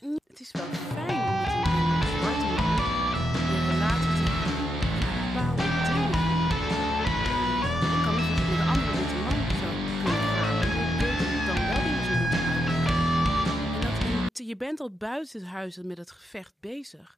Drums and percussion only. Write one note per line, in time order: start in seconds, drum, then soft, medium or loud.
0.55 snare medium
0.73 snare medium
0.91 high tom medium
1.09 high tom medium
1.28 mid tom medium
1.47 floor tom medium
1.65 kick loud
1.65 open hi-hat medium
2.03 kick loud
2.03 open hi-hat soft
2.22 snare loud
2.22 open hi-hat medium
2.59 kick loud
2.59 open hi-hat soft
2.78 kick medium
2.78 open hi-hat medium
3.15 open hi-hat soft
3.34 snare loud
3.34 open hi-hat medium
3.72 open hi-hat soft
3.90 kick loud
3.90 open hi-hat medium
4.27 kick loud
4.27 open hi-hat soft
4.45 snare loud
4.45 open hi-hat medium
4.83 kick loud
4.83 open hi-hat soft
5.02 kick loud
5.02 open hi-hat medium
5.39 open hi-hat soft
5.58 snare loud
5.58 open hi-hat medium
5.95 open hi-hat soft
6.14 kick loud
6.14 open hi-hat medium
6.51 kick loud
6.51 open hi-hat soft
6.70 snare loud
6.70 open hi-hat medium
7.07 kick loud
7.07 open hi-hat soft
7.25 kick loud
7.25 open hi-hat medium
7.64 open hi-hat soft
7.81 snare loud
7.81 open hi-hat medium
8.19 open hi-hat soft
8.38 kick loud
8.38 open hi-hat medium
8.74 kick loud
8.74 open hi-hat soft
8.93 snare loud
8.93 open hi-hat medium
9.30 kick loud
9.30 open hi-hat soft
9.50 kick medium
9.50 open hi-hat medium
9.88 open hi-hat soft
10.07 snare loud
10.07 open hi-hat medium
10.44 open hi-hat soft
10.63 kick loud
10.63 open hi-hat medium
11.00 kick loud
11.00 open hi-hat soft
11.19 snare loud
11.19 open hi-hat medium
11.57 kick loud
11.57 open hi-hat soft
11.76 kick loud
11.76 open hi-hat medium
12.14 open hi-hat soft
12.32 snare loud
12.32 open hi-hat medium
12.70 open hi-hat soft
12.89 kick loud
12.89 open hi-hat medium
13.26 kick medium
13.26 open hi-hat soft
13.45 snare loud
13.45 open hi-hat medium
13.82 kick medium
13.82 open hi-hat medium
14.01 kick loud
14.01 open hi-hat medium